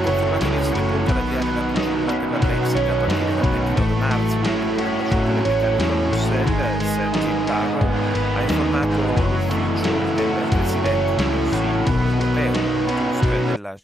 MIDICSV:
0, 0, Header, 1, 7, 480
1, 0, Start_track
1, 0, Tempo, 674157
1, 763, Time_signature, 4, 2, 24, 8
1, 9658, End_track
2, 0, Start_track
2, 0, Title_t, "String machine"
2, 0, Program_c, 0, 50
2, 0, Note_on_c, 0, 69, 67
2, 0, Note_on_c, 0, 76, 66
2, 0, Note_on_c, 0, 78, 62
2, 0, Note_on_c, 0, 85, 73
2, 739, Note_off_c, 0, 85, 0
2, 741, Note_off_c, 0, 69, 0
2, 741, Note_off_c, 0, 76, 0
2, 753, Note_on_c, 0, 71, 68
2, 757, Note_on_c, 0, 85, 76
2, 761, Note_on_c, 0, 75, 63
2, 2660, Note_off_c, 0, 71, 0
2, 2664, Note_off_c, 0, 75, 0
2, 2690, Note_on_c, 0, 69, 67
2, 2692, Note_on_c, 0, 76, 64
2, 4574, Note_off_c, 0, 78, 0
2, 4574, Note_off_c, 0, 85, 0
2, 4589, Note_off_c, 0, 69, 0
2, 4590, Note_off_c, 0, 76, 0
2, 4621, Note_on_c, 0, 75, 63
2, 4622, Note_on_c, 0, 80, 58
2, 4624, Note_on_c, 0, 71, 67
2, 4625, Note_on_c, 0, 87, 72
2, 6515, Note_off_c, 0, 75, 0
2, 6516, Note_off_c, 0, 80, 0
2, 6517, Note_off_c, 0, 71, 0
2, 6517, Note_off_c, 0, 87, 0
2, 6526, Note_on_c, 0, 69, 66
2, 6529, Note_on_c, 0, 78, 66
2, 6530, Note_on_c, 0, 85, 81
2, 6533, Note_on_c, 0, 76, 61
2, 8427, Note_off_c, 0, 69, 0
2, 8431, Note_off_c, 0, 76, 0
2, 8439, Note_on_c, 0, 71, 74
2, 8443, Note_on_c, 0, 75, 64
2, 9658, Note_off_c, 0, 71, 0
2, 9658, Note_off_c, 0, 75, 0
2, 9658, Note_off_c, 0, 78, 0
2, 9658, Note_off_c, 0, 85, 0
2, 9658, End_track
3, 0, Start_track
3, 0, Title_t, "Clean electric guitar"
3, 0, Program_c, 1, 27
3, 0, Note_on_c, 1, 57, 69
3, 0, Note_on_c, 1, 61, 71
3, 0, Note_on_c, 1, 66, 66
3, 49, Note_on_c, 1, 52, 70
3, 285, Note_off_c, 1, 61, 0
3, 287, Note_on_c, 1, 61, 68
3, 518, Note_off_c, 1, 66, 0
3, 520, Note_on_c, 1, 66, 68
3, 525, Note_off_c, 1, 57, 0
3, 759, Note_off_c, 1, 52, 0
3, 762, Note_on_c, 1, 51, 72
3, 783, Note_off_c, 1, 61, 0
3, 992, Note_off_c, 1, 51, 0
3, 1000, Note_on_c, 1, 51, 63
3, 1240, Note_on_c, 1, 59, 64
3, 1475, Note_off_c, 1, 66, 0
3, 1478, Note_on_c, 1, 66, 62
3, 1715, Note_on_c, 1, 61, 66
3, 1948, Note_off_c, 1, 51, 0
3, 1957, Note_on_c, 1, 51, 65
3, 2191, Note_off_c, 1, 61, 0
3, 2199, Note_on_c, 1, 61, 64
3, 2435, Note_off_c, 1, 66, 0
3, 2442, Note_off_c, 1, 59, 0
3, 2443, Note_on_c, 1, 66, 66
3, 2676, Note_off_c, 1, 51, 0
3, 2679, Note_on_c, 1, 52, 75
3, 2682, Note_off_c, 1, 61, 0
3, 2684, Note_off_c, 1, 66, 0
3, 2920, Note_off_c, 1, 52, 0
3, 2928, Note_on_c, 1, 52, 59
3, 3164, Note_on_c, 1, 57, 65
3, 3408, Note_on_c, 1, 66, 63
3, 3646, Note_on_c, 1, 61, 68
3, 3878, Note_off_c, 1, 52, 0
3, 3887, Note_on_c, 1, 52, 68
3, 4116, Note_off_c, 1, 61, 0
3, 4125, Note_on_c, 1, 61, 64
3, 4351, Note_off_c, 1, 66, 0
3, 4360, Note_on_c, 1, 66, 70
3, 4365, Note_off_c, 1, 57, 0
3, 4592, Note_off_c, 1, 52, 0
3, 4595, Note_on_c, 1, 51, 73
3, 4603, Note_off_c, 1, 66, 0
3, 4605, Note_off_c, 1, 61, 0
3, 4840, Note_off_c, 1, 51, 0
3, 4849, Note_on_c, 1, 51, 61
3, 5078, Note_off_c, 1, 51, 0
3, 5087, Note_on_c, 1, 51, 64
3, 5327, Note_on_c, 1, 63, 67
3, 5572, Note_on_c, 1, 59, 68
3, 5797, Note_off_c, 1, 51, 0
3, 5805, Note_on_c, 1, 51, 65
3, 6043, Note_off_c, 1, 59, 0
3, 6052, Note_on_c, 1, 59, 72
3, 6278, Note_off_c, 1, 63, 0
3, 6286, Note_on_c, 1, 63, 69
3, 6526, Note_off_c, 1, 51, 0
3, 6527, Note_off_c, 1, 63, 0
3, 6529, Note_off_c, 1, 59, 0
3, 6531, Note_on_c, 1, 52, 73
3, 6763, Note_off_c, 1, 52, 0
3, 6772, Note_on_c, 1, 52, 61
3, 7012, Note_on_c, 1, 57, 67
3, 7251, Note_on_c, 1, 66, 73
3, 7494, Note_on_c, 1, 61, 70
3, 7729, Note_off_c, 1, 52, 0
3, 7737, Note_on_c, 1, 52, 67
3, 7969, Note_off_c, 1, 61, 0
3, 7971, Note_on_c, 1, 61, 69
3, 8209, Note_off_c, 1, 57, 0
3, 8211, Note_off_c, 1, 66, 0
3, 8213, Note_on_c, 1, 66, 69
3, 8451, Note_off_c, 1, 52, 0
3, 8454, Note_on_c, 1, 51, 75
3, 8475, Note_off_c, 1, 61, 0
3, 8676, Note_off_c, 1, 51, 0
3, 8685, Note_on_c, 1, 51, 59
3, 8928, Note_on_c, 1, 59, 66
3, 9162, Note_off_c, 1, 66, 0
3, 9165, Note_on_c, 1, 66, 62
3, 9409, Note_on_c, 1, 61, 68
3, 9645, Note_off_c, 1, 51, 0
3, 9658, Note_off_c, 1, 59, 0
3, 9658, Note_off_c, 1, 61, 0
3, 9658, Note_off_c, 1, 66, 0
3, 9658, End_track
4, 0, Start_track
4, 0, Title_t, "Overdriven electric guitar"
4, 0, Program_c, 2, 29
4, 0, Note_on_c, 2, 54, 75
4, 0, Note_on_c, 2, 57, 70
4, 0, Note_on_c, 2, 64, 65
4, 0, Note_on_c, 2, 66, 65
4, 40, Note_on_c, 2, 73, 76
4, 269, Note_off_c, 2, 64, 0
4, 278, Note_on_c, 2, 64, 66
4, 299, Note_off_c, 2, 54, 0
4, 511, Note_off_c, 2, 57, 0
4, 520, Note_on_c, 2, 57, 63
4, 755, Note_off_c, 2, 57, 0
4, 758, Note_on_c, 2, 59, 70
4, 761, Note_off_c, 2, 64, 0
4, 779, Note_off_c, 2, 73, 0
4, 988, Note_off_c, 2, 59, 0
4, 997, Note_on_c, 2, 59, 59
4, 1240, Note_on_c, 2, 63, 65
4, 1468, Note_off_c, 2, 59, 0
4, 1477, Note_on_c, 2, 59, 62
4, 1715, Note_off_c, 2, 66, 0
4, 1718, Note_on_c, 2, 66, 64
4, 1960, Note_on_c, 2, 73, 68
4, 2184, Note_off_c, 2, 63, 0
4, 2192, Note_on_c, 2, 63, 68
4, 2425, Note_off_c, 2, 59, 0
4, 2433, Note_on_c, 2, 59, 64
4, 2671, Note_off_c, 2, 59, 0
4, 2674, Note_on_c, 2, 57, 74
4, 2678, Note_off_c, 2, 63, 0
4, 2681, Note_off_c, 2, 66, 0
4, 2682, Note_off_c, 2, 73, 0
4, 2910, Note_off_c, 2, 57, 0
4, 2919, Note_on_c, 2, 57, 64
4, 3153, Note_on_c, 2, 64, 64
4, 3389, Note_off_c, 2, 57, 0
4, 3397, Note_on_c, 2, 57, 67
4, 3641, Note_on_c, 2, 66, 62
4, 3881, Note_on_c, 2, 73, 73
4, 4110, Note_off_c, 2, 64, 0
4, 4118, Note_on_c, 2, 64, 65
4, 4351, Note_off_c, 2, 57, 0
4, 4360, Note_on_c, 2, 57, 66
4, 4599, Note_off_c, 2, 57, 0
4, 4602, Note_off_c, 2, 64, 0
4, 4602, Note_on_c, 2, 56, 72
4, 4603, Note_off_c, 2, 66, 0
4, 4604, Note_off_c, 2, 73, 0
4, 4836, Note_off_c, 2, 56, 0
4, 4844, Note_on_c, 2, 56, 63
4, 5075, Note_on_c, 2, 63, 67
4, 5312, Note_off_c, 2, 56, 0
4, 5320, Note_on_c, 2, 56, 68
4, 5558, Note_on_c, 2, 59, 64
4, 5798, Note_on_c, 2, 71, 75
4, 6028, Note_off_c, 2, 63, 0
4, 6036, Note_on_c, 2, 63, 70
4, 6271, Note_off_c, 2, 56, 0
4, 6280, Note_on_c, 2, 56, 68
4, 6517, Note_on_c, 2, 54, 72
4, 6522, Note_off_c, 2, 63, 0
4, 6522, Note_off_c, 2, 71, 0
4, 6523, Note_off_c, 2, 56, 0
4, 6523, Note_off_c, 2, 59, 0
4, 6761, Note_on_c, 2, 57, 62
4, 6994, Note_on_c, 2, 64, 65
4, 7228, Note_off_c, 2, 57, 0
4, 7237, Note_on_c, 2, 57, 68
4, 7480, Note_on_c, 2, 66, 63
4, 7719, Note_on_c, 2, 73, 69
4, 7952, Note_off_c, 2, 64, 0
4, 7960, Note_on_c, 2, 64, 69
4, 7982, Note_off_c, 2, 54, 0
4, 8196, Note_off_c, 2, 57, 0
4, 8205, Note_on_c, 2, 57, 66
4, 8440, Note_off_c, 2, 57, 0
4, 8443, Note_off_c, 2, 64, 0
4, 8443, Note_on_c, 2, 59, 75
4, 8465, Note_off_c, 2, 73, 0
4, 8677, Note_off_c, 2, 59, 0
4, 8685, Note_on_c, 2, 59, 59
4, 8927, Note_on_c, 2, 63, 63
4, 9154, Note_off_c, 2, 59, 0
4, 9163, Note_on_c, 2, 59, 70
4, 9396, Note_off_c, 2, 66, 0
4, 9399, Note_on_c, 2, 66, 63
4, 9658, Note_off_c, 2, 59, 0
4, 9658, Note_off_c, 2, 63, 0
4, 9658, Note_off_c, 2, 66, 0
4, 9658, End_track
5, 0, Start_track
5, 0, Title_t, "Overdriven electric guitar"
5, 0, Program_c, 3, 29
5, 0, Note_on_c, 3, 49, 63
5, 0, Note_on_c, 3, 52, 66
5, 48, Note_on_c, 3, 57, 69
5, 281, Note_off_c, 3, 49, 0
5, 290, Note_on_c, 3, 49, 74
5, 524, Note_off_c, 3, 52, 0
5, 533, Note_on_c, 3, 52, 61
5, 766, Note_off_c, 3, 57, 0
5, 767, Note_off_c, 3, 49, 0
5, 768, Note_off_c, 3, 52, 0
5, 775, Note_on_c, 3, 47, 70
5, 1012, Note_on_c, 3, 54, 62
5, 1247, Note_on_c, 3, 51, 64
5, 1487, Note_on_c, 3, 61, 65
5, 1716, Note_off_c, 3, 54, 0
5, 1725, Note_on_c, 3, 54, 68
5, 1961, Note_off_c, 3, 61, 0
5, 1969, Note_off_c, 3, 47, 0
5, 1970, Note_on_c, 3, 61, 67
5, 2200, Note_off_c, 3, 51, 0
5, 2209, Note_on_c, 3, 51, 70
5, 2437, Note_off_c, 3, 54, 0
5, 2445, Note_on_c, 3, 54, 58
5, 2685, Note_off_c, 3, 54, 0
5, 2686, Note_on_c, 3, 45, 74
5, 2687, Note_off_c, 3, 51, 0
5, 2687, Note_off_c, 3, 61, 0
5, 2926, Note_on_c, 3, 54, 60
5, 3158, Note_off_c, 3, 45, 0
5, 3167, Note_on_c, 3, 45, 60
5, 3403, Note_on_c, 3, 61, 66
5, 3631, Note_off_c, 3, 54, 0
5, 3639, Note_on_c, 3, 54, 71
5, 3867, Note_off_c, 3, 61, 0
5, 3875, Note_on_c, 3, 61, 64
5, 4107, Note_off_c, 3, 45, 0
5, 4116, Note_on_c, 3, 45, 70
5, 4348, Note_off_c, 3, 54, 0
5, 4357, Note_on_c, 3, 54, 60
5, 4600, Note_off_c, 3, 61, 0
5, 4601, Note_off_c, 3, 45, 0
5, 4601, Note_off_c, 3, 54, 0
5, 4604, Note_on_c, 3, 44, 71
5, 4844, Note_on_c, 3, 56, 59
5, 5086, Note_on_c, 3, 51, 65
5, 5330, Note_on_c, 3, 59, 65
5, 5557, Note_off_c, 3, 56, 0
5, 5565, Note_on_c, 3, 56, 70
5, 5796, Note_off_c, 3, 59, 0
5, 5805, Note_on_c, 3, 59, 65
5, 5806, Note_off_c, 3, 44, 0
5, 6037, Note_off_c, 3, 51, 0
5, 6046, Note_on_c, 3, 51, 69
5, 6274, Note_off_c, 3, 56, 0
5, 6283, Note_on_c, 3, 56, 62
5, 6525, Note_off_c, 3, 56, 0
5, 6526, Note_off_c, 3, 51, 0
5, 6526, Note_off_c, 3, 59, 0
5, 6528, Note_on_c, 3, 42, 68
5, 6771, Note_on_c, 3, 52, 62
5, 7010, Note_on_c, 3, 49, 65
5, 7248, Note_on_c, 3, 57, 62
5, 7477, Note_off_c, 3, 52, 0
5, 7486, Note_on_c, 3, 52, 66
5, 7725, Note_off_c, 3, 57, 0
5, 7728, Note_off_c, 3, 42, 0
5, 7734, Note_on_c, 3, 57, 67
5, 7968, Note_off_c, 3, 49, 0
5, 7977, Note_on_c, 3, 49, 67
5, 8209, Note_off_c, 3, 52, 0
5, 8217, Note_on_c, 3, 52, 65
5, 8449, Note_on_c, 3, 47, 70
5, 8450, Note_off_c, 3, 57, 0
5, 8452, Note_off_c, 3, 49, 0
5, 8452, Note_off_c, 3, 52, 0
5, 8686, Note_on_c, 3, 54, 60
5, 8925, Note_on_c, 3, 51, 67
5, 9171, Note_on_c, 3, 61, 65
5, 9404, Note_off_c, 3, 54, 0
5, 9412, Note_on_c, 3, 54, 66
5, 9646, Note_off_c, 3, 47, 0
5, 9652, Note_off_c, 3, 61, 0
5, 9658, Note_off_c, 3, 51, 0
5, 9658, Note_off_c, 3, 54, 0
5, 9658, End_track
6, 0, Start_track
6, 0, Title_t, "Fingered electric bass"
6, 0, Program_c, 4, 33
6, 46, Note_on_c, 4, 30, 89
6, 259, Note_off_c, 4, 30, 0
6, 290, Note_on_c, 4, 37, 101
6, 501, Note_off_c, 4, 37, 0
6, 531, Note_on_c, 4, 30, 94
6, 742, Note_off_c, 4, 30, 0
6, 771, Note_on_c, 4, 35, 90
6, 1624, Note_off_c, 4, 35, 0
6, 1724, Note_on_c, 4, 47, 84
6, 1938, Note_off_c, 4, 47, 0
6, 1954, Note_on_c, 4, 35, 86
6, 2172, Note_off_c, 4, 35, 0
6, 2187, Note_on_c, 4, 42, 93
6, 2409, Note_off_c, 4, 42, 0
6, 2446, Note_on_c, 4, 35, 91
6, 2659, Note_off_c, 4, 35, 0
6, 2683, Note_on_c, 4, 33, 89
6, 3540, Note_off_c, 4, 33, 0
6, 3644, Note_on_c, 4, 45, 86
6, 3858, Note_off_c, 4, 45, 0
6, 3885, Note_on_c, 4, 33, 87
6, 4099, Note_off_c, 4, 33, 0
6, 4118, Note_on_c, 4, 40, 95
6, 4336, Note_off_c, 4, 40, 0
6, 4353, Note_on_c, 4, 33, 94
6, 4573, Note_off_c, 4, 33, 0
6, 4606, Note_on_c, 4, 32, 94
6, 5462, Note_off_c, 4, 32, 0
6, 5561, Note_on_c, 4, 44, 86
6, 5777, Note_off_c, 4, 44, 0
6, 5803, Note_on_c, 4, 32, 97
6, 6019, Note_off_c, 4, 32, 0
6, 6042, Note_on_c, 4, 39, 90
6, 6258, Note_off_c, 4, 39, 0
6, 6275, Note_on_c, 4, 32, 92
6, 6494, Note_off_c, 4, 32, 0
6, 6524, Note_on_c, 4, 30, 94
6, 7382, Note_off_c, 4, 30, 0
6, 7486, Note_on_c, 4, 42, 85
6, 7700, Note_off_c, 4, 42, 0
6, 7717, Note_on_c, 4, 30, 87
6, 7935, Note_off_c, 4, 30, 0
6, 7954, Note_on_c, 4, 37, 95
6, 8174, Note_off_c, 4, 37, 0
6, 8203, Note_on_c, 4, 33, 96
6, 8419, Note_off_c, 4, 33, 0
6, 8454, Note_on_c, 4, 35, 93
6, 9306, Note_off_c, 4, 35, 0
6, 9415, Note_on_c, 4, 47, 84
6, 9624, Note_off_c, 4, 47, 0
6, 9658, End_track
7, 0, Start_track
7, 0, Title_t, "Drums"
7, 46, Note_on_c, 9, 51, 69
7, 118, Note_off_c, 9, 51, 0
7, 288, Note_on_c, 9, 51, 89
7, 296, Note_on_c, 9, 38, 96
7, 360, Note_off_c, 9, 51, 0
7, 367, Note_off_c, 9, 38, 0
7, 534, Note_on_c, 9, 51, 67
7, 606, Note_off_c, 9, 51, 0
7, 771, Note_on_c, 9, 36, 102
7, 775, Note_on_c, 9, 51, 86
7, 842, Note_off_c, 9, 36, 0
7, 847, Note_off_c, 9, 51, 0
7, 1010, Note_on_c, 9, 51, 67
7, 1081, Note_off_c, 9, 51, 0
7, 1252, Note_on_c, 9, 51, 78
7, 1260, Note_on_c, 9, 38, 110
7, 1323, Note_off_c, 9, 51, 0
7, 1331, Note_off_c, 9, 38, 0
7, 1382, Note_on_c, 9, 38, 32
7, 1453, Note_off_c, 9, 38, 0
7, 1490, Note_on_c, 9, 51, 61
7, 1561, Note_off_c, 9, 51, 0
7, 1724, Note_on_c, 9, 51, 80
7, 1726, Note_on_c, 9, 36, 102
7, 1795, Note_off_c, 9, 51, 0
7, 1797, Note_off_c, 9, 36, 0
7, 1971, Note_on_c, 9, 51, 63
7, 2042, Note_off_c, 9, 51, 0
7, 2208, Note_on_c, 9, 51, 80
7, 2216, Note_on_c, 9, 38, 102
7, 2279, Note_off_c, 9, 51, 0
7, 2287, Note_off_c, 9, 38, 0
7, 2447, Note_on_c, 9, 36, 75
7, 2450, Note_on_c, 9, 51, 67
7, 2518, Note_off_c, 9, 36, 0
7, 2521, Note_off_c, 9, 51, 0
7, 2686, Note_on_c, 9, 36, 108
7, 2687, Note_on_c, 9, 51, 83
7, 2758, Note_off_c, 9, 36, 0
7, 2759, Note_off_c, 9, 51, 0
7, 2928, Note_on_c, 9, 51, 66
7, 2999, Note_off_c, 9, 51, 0
7, 3166, Note_on_c, 9, 51, 85
7, 3174, Note_on_c, 9, 38, 103
7, 3237, Note_off_c, 9, 51, 0
7, 3245, Note_off_c, 9, 38, 0
7, 3293, Note_on_c, 9, 38, 30
7, 3364, Note_off_c, 9, 38, 0
7, 3408, Note_on_c, 9, 51, 71
7, 3479, Note_off_c, 9, 51, 0
7, 3643, Note_on_c, 9, 36, 101
7, 3645, Note_on_c, 9, 51, 85
7, 3714, Note_off_c, 9, 36, 0
7, 3716, Note_off_c, 9, 51, 0
7, 3883, Note_on_c, 9, 51, 72
7, 3954, Note_off_c, 9, 51, 0
7, 4128, Note_on_c, 9, 51, 88
7, 4136, Note_on_c, 9, 38, 103
7, 4200, Note_off_c, 9, 51, 0
7, 4207, Note_off_c, 9, 38, 0
7, 4365, Note_on_c, 9, 51, 69
7, 4437, Note_off_c, 9, 51, 0
7, 4605, Note_on_c, 9, 36, 103
7, 4609, Note_on_c, 9, 51, 86
7, 4676, Note_off_c, 9, 36, 0
7, 4680, Note_off_c, 9, 51, 0
7, 4844, Note_on_c, 9, 51, 68
7, 4915, Note_off_c, 9, 51, 0
7, 5083, Note_on_c, 9, 51, 83
7, 5091, Note_on_c, 9, 38, 101
7, 5154, Note_off_c, 9, 51, 0
7, 5162, Note_off_c, 9, 38, 0
7, 5214, Note_on_c, 9, 38, 32
7, 5286, Note_off_c, 9, 38, 0
7, 5322, Note_on_c, 9, 51, 65
7, 5394, Note_off_c, 9, 51, 0
7, 5562, Note_on_c, 9, 36, 104
7, 5563, Note_on_c, 9, 51, 79
7, 5634, Note_off_c, 9, 36, 0
7, 5634, Note_off_c, 9, 51, 0
7, 5805, Note_on_c, 9, 51, 65
7, 5876, Note_off_c, 9, 51, 0
7, 6044, Note_on_c, 9, 51, 80
7, 6052, Note_on_c, 9, 38, 101
7, 6115, Note_off_c, 9, 51, 0
7, 6123, Note_off_c, 9, 38, 0
7, 6286, Note_on_c, 9, 51, 66
7, 6357, Note_off_c, 9, 51, 0
7, 6526, Note_on_c, 9, 36, 103
7, 6531, Note_on_c, 9, 51, 83
7, 6597, Note_off_c, 9, 36, 0
7, 6602, Note_off_c, 9, 51, 0
7, 6770, Note_on_c, 9, 51, 62
7, 6841, Note_off_c, 9, 51, 0
7, 7005, Note_on_c, 9, 51, 80
7, 7013, Note_on_c, 9, 38, 110
7, 7076, Note_off_c, 9, 51, 0
7, 7084, Note_off_c, 9, 38, 0
7, 7131, Note_on_c, 9, 38, 32
7, 7202, Note_off_c, 9, 38, 0
7, 7246, Note_on_c, 9, 51, 68
7, 7317, Note_off_c, 9, 51, 0
7, 7486, Note_on_c, 9, 51, 90
7, 7487, Note_on_c, 9, 36, 100
7, 7558, Note_off_c, 9, 51, 0
7, 7559, Note_off_c, 9, 36, 0
7, 7728, Note_on_c, 9, 51, 67
7, 7799, Note_off_c, 9, 51, 0
7, 7964, Note_on_c, 9, 51, 90
7, 7972, Note_on_c, 9, 38, 106
7, 8035, Note_off_c, 9, 51, 0
7, 8043, Note_off_c, 9, 38, 0
7, 8209, Note_on_c, 9, 51, 71
7, 8280, Note_off_c, 9, 51, 0
7, 8449, Note_on_c, 9, 51, 88
7, 8451, Note_on_c, 9, 36, 106
7, 8520, Note_off_c, 9, 51, 0
7, 8523, Note_off_c, 9, 36, 0
7, 8693, Note_on_c, 9, 51, 66
7, 8764, Note_off_c, 9, 51, 0
7, 8931, Note_on_c, 9, 51, 92
7, 8939, Note_on_c, 9, 38, 99
7, 9003, Note_off_c, 9, 51, 0
7, 9010, Note_off_c, 9, 38, 0
7, 9175, Note_on_c, 9, 51, 71
7, 9247, Note_off_c, 9, 51, 0
7, 9416, Note_on_c, 9, 36, 97
7, 9421, Note_on_c, 9, 51, 83
7, 9487, Note_off_c, 9, 36, 0
7, 9492, Note_off_c, 9, 51, 0
7, 9658, End_track
0, 0, End_of_file